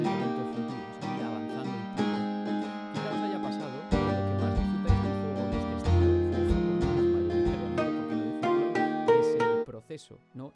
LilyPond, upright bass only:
\new Staff \with { instrumentName = "Upright bass" } { \clef bass \time 6/8 \key ees \major \tempo 4. = 62 r2. | r2. | g,4 g8 g,4 fes,8 | f,4 f8 f,4 f,8 |
r2. | }